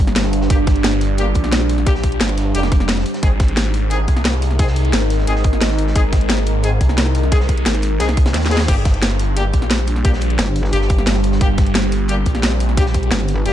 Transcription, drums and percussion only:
0.07 snare
0.16 snare, closed hi-hat
0.24 snare
0.33 closed hi-hat
0.41 snare
0.50 kick, closed hi-hat
0.67 kick, snare, closed hi-hat
0.76 closed hi-hat
0.84 snare, closed hi-hat
0.93 snare
1.01 closed hi-hat
1.18 closed hi-hat
1.35 kick, closed hi-hat
1.44 snare
1.52 snare, closed hi-hat
1.61 snare
1.69 closed hi-hat
1.78 snare
1.86 kick, closed hi-hat
1.95 snare
2.03 kick, closed hi-hat
2.12 closed hi-hat
2.20 snare, closed hi-hat
2.29 snare, closed hi-hat
2.38 snare, closed hi-hat
2.55 closed hi-hat
2.63 snare
2.72 kick, closed hi-hat
2.80 snare
2.88 snare, closed hi-hat
2.97 snare
3.06 closed hi-hat
3.14 snare, closed hi-hat
3.23 kick, closed hi-hat
3.40 kick, snare, closed hi-hat
3.48 closed hi-hat
3.57 snare, closed hi-hat
3.65 snare
3.74 closed hi-hat
3.90 closed hi-hat
4.08 kick, closed hi-hat
4.17 snare
4.25 snare, closed hi-hat
4.34 snare
4.42 closed hi-hat
4.51 snare
4.59 kick, closed hi-hat
4.67 snare
4.76 closed hi-hat
4.85 closed hi-hat
4.93 snare, closed hi-hat
5.02 snare
5.10 snare, closed hi-hat
5.19 snare
5.27 closed hi-hat
5.36 snare
5.44 kick, closed hi-hat
5.53 snare
5.61 snare, closed hi-hat
5.70 snare
5.78 closed hi-hat
5.87 snare
5.96 kick, closed hi-hat
6.12 kick, snare, closed hi-hat
6.21 closed hi-hat
6.29 snare, closed hi-hat
6.38 snare
6.46 closed hi-hat
6.63 closed hi-hat
6.81 kick, closed hi-hat
6.89 snare
6.98 snare, closed hi-hat
7.06 snare
7.15 closed hi-hat
7.23 snare
7.32 kick, closed hi-hat
7.40 snare
7.49 kick, closed hi-hat
7.58 closed hi-hat
7.66 snare, closed hi-hat
7.75 snare, closed hi-hat
7.82 closed hi-hat
8.00 snare, closed hi-hat
8.09 snare
8.17 kick, closed hi-hat
8.26 snare, closed hi-hat
8.34 snare, closed hi-hat
8.42 snare, closed hi-hat
8.51 snare, closed hi-hat
8.57 snare, closed hi-hat
8.60 snare
8.68 kick, closed hi-hat, crash
8.85 kick, snare, closed hi-hat
8.94 closed hi-hat
9.02 snare, closed hi-hat
9.11 snare
9.19 closed hi-hat
9.36 closed hi-hat
9.53 kick, closed hi-hat
9.62 snare
9.70 snare, closed hi-hat
9.79 snare
9.87 closed hi-hat
9.96 snare
10.05 kick, closed hi-hat
10.13 snare
10.21 closed hi-hat
10.30 closed hi-hat
10.38 snare, closed hi-hat
10.47 snare
10.55 snare, closed hi-hat
10.64 snare
10.72 closed hi-hat
10.81 snare
10.89 kick, closed hi-hat
10.98 snare
11.06 snare, closed hi-hat
11.15 snare
11.23 closed hi-hat
11.32 snare
11.41 kick, closed hi-hat
11.58 kick, snare, closed hi-hat
11.67 closed hi-hat
11.75 snare, closed hi-hat
11.84 snare
11.92 closed hi-hat
12.08 closed hi-hat
12.26 kick, closed hi-hat
12.35 snare
12.43 snare, closed hi-hat
12.52 snare
12.60 closed hi-hat
12.69 snare
12.77 kick, closed hi-hat
12.86 snare
12.94 kick, closed hi-hat
13.03 closed hi-hat
13.11 snare, closed hi-hat
13.20 snare, closed hi-hat
13.28 snare, closed hi-hat
13.46 closed hi-hat

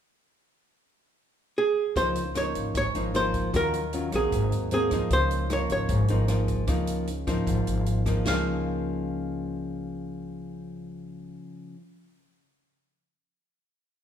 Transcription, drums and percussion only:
1.96 kick, closed hi-hat
2.16 closed hi-hat
2.35 cross-stick, closed hi-hat
2.55 closed hi-hat
2.75 kick, closed hi-hat
2.95 closed hi-hat
3.15 cross-stick, closed hi-hat
3.34 kick, closed hi-hat
3.54 kick, cross-stick, closed hi-hat
3.74 closed hi-hat
3.93 closed hi-hat
4.12 cross-stick, closed hi-hat
4.32 kick, closed hi-hat
4.52 closed hi-hat
4.71 closed hi-hat
4.91 kick, cross-stick, closed hi-hat
5.10 kick, closed hi-hat
5.31 closed hi-hat
5.50 cross-stick, closed hi-hat
5.70 closed hi-hat
5.89 kick, closed hi-hat
6.08 closed hi-hat
6.28 cross-stick, closed hi-hat
6.48 kick, closed hi-hat
6.67 kick, cross-stick, closed hi-hat
6.87 closed hi-hat
7.07 closed hi-hat
7.27 kick, cross-stick, closed hi-hat
7.47 kick, closed hi-hat
7.67 closed hi-hat
7.86 closed hi-hat
8.06 kick, cross-stick, closed hi-hat
8.25 snare, splash

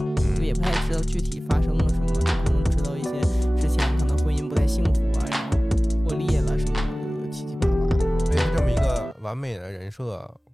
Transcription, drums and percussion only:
0.17 kick, open hi-hat
0.36 closed hi-hat
0.55 closed hi-hat
0.65 clap
0.74 clap, closed hi-hat
0.93 closed hi-hat
0.98 closed hi-hat
1.03 closed hi-hat
1.08 closed hi-hat
1.13 closed hi-hat
1.19 closed hi-hat
1.25 closed hi-hat
1.32 closed hi-hat
1.51 kick, closed hi-hat
1.80 kick
1.89 closed hi-hat
2.08 closed hi-hat
2.15 closed hi-hat
2.21 closed hi-hat
2.27 clap, closed hi-hat
2.46 kick, closed hi-hat
2.65 kick, closed hi-hat
2.72 closed hi-hat
2.78 closed hi-hat
2.85 closed hi-hat
3.04 closed hi-hat
3.23 kick, open hi-hat
3.42 closed hi-hat
3.61 closed hi-hat
3.80 clap, closed hi-hat
3.99 closed hi-hat
4.09 closed hi-hat
4.18 closed hi-hat
4.38 closed hi-hat
4.57 kick, closed hi-hat
4.85 kick
4.95 closed hi-hat
5.14 closed hi-hat
5.20 closed hi-hat
5.27 closed hi-hat
5.33 clap, closed hi-hat
5.52 kick, closed hi-hat
5.71 kick, closed hi-hat
5.78 closed hi-hat
5.84 closed hi-hat
5.90 closed hi-hat
6.09 closed hi-hat
6.28 kick, open hi-hat
6.47 closed hi-hat
6.67 closed hi-hat
6.76 clap
7.62 kick, closed hi-hat
7.91 kick
8.00 closed hi-hat
8.20 closed hi-hat
8.26 closed hi-hat
8.32 closed hi-hat
8.39 clap, closed hi-hat
8.58 kick, closed hi-hat
8.77 kick, closed hi-hat
8.83 closed hi-hat
8.90 closed hi-hat
8.96 closed hi-hat

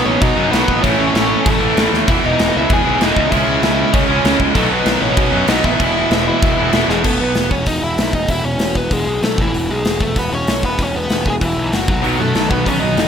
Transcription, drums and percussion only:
0.22 kick, crash
0.53 snare, crash
0.68 kick
0.84 kick, crash
1.15 snare, crash
1.46 kick, crash
1.77 snare, crash
1.94 snare
2.08 kick, crash
2.39 snare, crash
2.70 kick, crash
3.01 snare, crash
3.17 kick
3.32 kick, crash
3.63 snare, crash
3.94 kick, crash
4.25 snare, crash
4.40 kick
4.55 kick, crash
4.86 snare, crash
5.17 kick, crash
5.48 snare, crash
5.64 kick
5.80 kick, crash
6.11 snare, crash
6.42 kick, crash
6.73 snare, crash
6.90 snare
7.04 kick, crash
7.35 snare, open hi-hat
7.51 kick
7.66 kick, open hi-hat
7.98 snare, open hi-hat
8.13 kick
8.28 kick, open hi-hat
8.59 snare, open hi-hat
8.75 kick
8.91 kick, open hi-hat
9.23 snare, open hi-hat
9.38 kick
9.54 open hi-hat
9.85 snare, open hi-hat
10.00 kick
10.16 kick, open hi-hat
10.47 snare, open hi-hat
10.63 kick
10.79 kick, open hi-hat
11.10 snare, open hi-hat
11.26 kick
11.41 kick, open hi-hat
11.73 snare, open hi-hat
11.88 kick
12.04 open hi-hat
12.35 snare, open hi-hat
12.51 kick
12.66 kick, open hi-hat
12.97 snare, open hi-hat

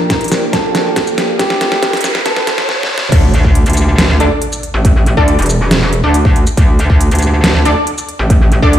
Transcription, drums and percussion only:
0.10 kick, snare, closed hi-hat
0.21 closed hi-hat
0.24 closed hi-hat
0.28 snare, closed hi-hat, shaker
0.53 kick, snare, closed hi-hat
0.75 snare, closed hi-hat
0.96 kick, snare, closed hi-hat
1.07 shaker
1.18 snare, closed hi-hat
1.39 kick, snare, closed hi-hat
1.50 snare
1.61 snare, closed hi-hat
1.72 snare
1.83 kick, snare, closed hi-hat
1.93 snare, closed hi-hat
1.97 closed hi-hat
2.01 snare, closed hi-hat, shaker
2.15 snare
2.26 kick, snare, closed hi-hat
2.37 snare
2.47 snare, closed hi-hat
2.58 snare
2.69 snare
2.83 snare
2.98 snare
3.12 kick, closed hi-hat, crash
3.34 closed hi-hat
3.44 kick
3.55 closed hi-hat
3.66 closed hi-hat
3.70 closed hi-hat
3.73 closed hi-hat, shaker
3.98 snare, closed hi-hat
4.20 closed hi-hat
4.42 closed hi-hat
4.52 shaker
4.63 closed hi-hat
4.85 kick, closed hi-hat
5.06 closed hi-hat
5.17 kick
5.28 closed hi-hat
5.39 closed hi-hat
5.42 closed hi-hat
5.46 closed hi-hat, shaker
5.71 snare, closed hi-hat
5.93 closed hi-hat
6.14 closed hi-hat
6.25 kick
6.36 closed hi-hat
6.47 closed hi-hat, shaker
6.57 kick, closed hi-hat
6.79 closed hi-hat
6.90 kick
7.01 closed hi-hat
7.11 closed hi-hat
7.15 closed hi-hat
7.19 closed hi-hat, shaker
7.44 snare, closed hi-hat
7.65 closed hi-hat
7.87 closed hi-hat
7.98 shaker
8.09 closed hi-hat
8.30 kick, closed hi-hat
8.52 closed hi-hat
8.62 kick
8.73 closed hi-hat

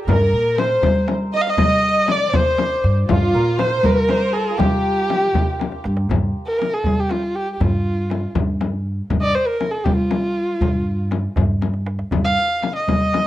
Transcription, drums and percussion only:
0.07 tombak dum, frame drum
0.33 tombak ka
0.58 tombak tek, frame drum
0.83 tombak dum, frame drum
1.08 tombak tek, frame drum
1.33 tombak ka
1.57 tombak dum, frame drum
2.08 tombak tek, frame drum
2.33 frame drum, tombak dum
2.58 tombak tek, frame drum
2.85 tombak ka
3.09 frame drum, tombak dum
3.35 tombak ka
3.59 tombak tek, frame drum
3.84 tombak dum, frame drum
4.09 tombak tek, frame drum
4.34 tombak ka
4.59 tombak dum, frame drum
5.10 tombak tek, frame drum
5.34 tombak dum, frame drum
5.60 tombak tek, frame drum
5.72 tombak ka
5.84 tombak tek
5.97 tombak ka
6.09 tombak dum, frame drum
6.59 tombak tek, frame drum
6.84 tombak dum, frame drum
7.09 tombak tek, frame drum
7.36 tombak ka
7.61 tombak dum, frame drum
8.10 tombak tek, frame drum
8.35 tombak dum, frame drum
8.61 tombak tek, frame drum
8.87 tombak ka
9.10 tombak dum, frame drum
9.61 tombak tek, frame drum
9.85 tombak dum, frame drum
10.11 tombak tek, frame drum
10.36 tombak ka
10.61 tombak dum, frame drum
10.86 tombak ka
11.11 tombak tek, frame drum
11.36 tombak dum, frame drum
11.62 tombak tek, frame drum
11.74 tombak ka
11.86 tombak tek
11.99 tombak ka
12.11 tombak dum, frame drum
12.62 tombak tek, frame drum
12.88 tombak dum, frame drum
13.13 tombak tek, frame drum

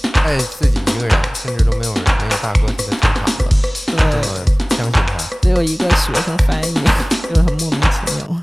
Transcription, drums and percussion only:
0.03 snare, closed hi-hat, shaker
0.15 kick, cross-stick, clap, closed hi-hat, shaker
0.27 closed hi-hat, shaker
0.39 cross-stick, open hi-hat, shaker
0.52 closed hi-hat, shaker
0.63 kick, cross-stick, closed hi-hat, shaker
0.75 snare, closed hi-hat, shaker
0.87 cross-stick, snare, open hi-hat, shaker
1.00 closed hi-hat, shaker
1.10 kick, clap, closed hi-hat, shaker
1.24 finger snap, cross-stick, closed hi-hat, shaker
1.35 open hi-hat, shaker
1.48 cross-stick, closed hi-hat, shaker
1.59 kick, closed hi-hat, shaker
1.72 cross-stick, closed hi-hat, shaker
1.83 open hi-hat, shaker
1.96 snare, closed hi-hat, shaker
2.07 kick, cross-stick, clap, closed hi-hat, shaker
2.20 closed hi-hat, shaker
2.31 finger snap, cross-stick, clap, open hi-hat, shaker
2.43 closed hi-hat, shaker
2.55 finger snap, kick, cross-stick, closed hi-hat, shaker
2.68 snare, closed hi-hat, shaker
2.79 cross-stick, open hi-hat, shaker
2.92 snare, closed hi-hat, shaker
3.03 kick, clap, closed hi-hat, shaker
3.15 cross-stick, snare, closed hi-hat, shaker
3.27 snare, open hi-hat, shaker
3.39 kick, cross-stick, closed hi-hat, shaker
3.51 kick, closed hi-hat, crash, shaker
3.63 cross-stick, closed hi-hat, shaker
3.75 open hi-hat, shaker
3.88 snare, closed hi-hat, shaker
3.99 kick, cross-stick, clap, closed hi-hat, shaker
4.12 closed hi-hat, shaker
4.23 cross-stick, open hi-hat, shaker
4.36 closed hi-hat, shaker
4.47 kick, cross-stick, closed hi-hat, shaker
4.60 snare, closed hi-hat, shaker
4.70 cross-stick, snare, open hi-hat, shaker
4.84 closed hi-hat, shaker
4.95 kick, clap, closed hi-hat, shaker
5.08 finger snap, cross-stick, closed hi-hat, shaker
5.19 open hi-hat, shaker
5.32 cross-stick, closed hi-hat, shaker
5.43 kick, closed hi-hat, shaker
5.56 cross-stick, closed hi-hat, shaker
5.67 open hi-hat, shaker
5.80 snare, closed hi-hat, shaker
5.91 kick, cross-stick, clap, closed hi-hat, shaker
6.04 closed hi-hat, shaker
6.15 cross-stick, clap, open hi-hat, shaker
6.28 closed hi-hat, shaker
6.38 finger snap, kick, cross-stick, closed hi-hat, shaker
6.52 snare, closed hi-hat, shaker
6.63 cross-stick, open hi-hat, shaker
6.76 snare, closed hi-hat, shaker
6.86 kick, clap, closed hi-hat, shaker
6.99 cross-stick, snare, closed hi-hat, shaker
7.10 snare, open hi-hat, shaker
7.24 cross-stick, closed hi-hat, shaker
7.35 kick, closed hi-hat, shaker
7.47 cross-stick, closed hi-hat, shaker
7.59 open hi-hat, shaker
7.72 snare, closed hi-hat, shaker
7.83 kick, cross-stick, clap, closed hi-hat, shaker
7.96 closed hi-hat, shaker
8.07 cross-stick, open hi-hat, shaker
8.20 closed hi-hat

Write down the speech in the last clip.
他也自己一个人，甚至都没有没有大哥替他撑场子，对，这么相信他。得有一个学生翻译，就是很莫名其妙。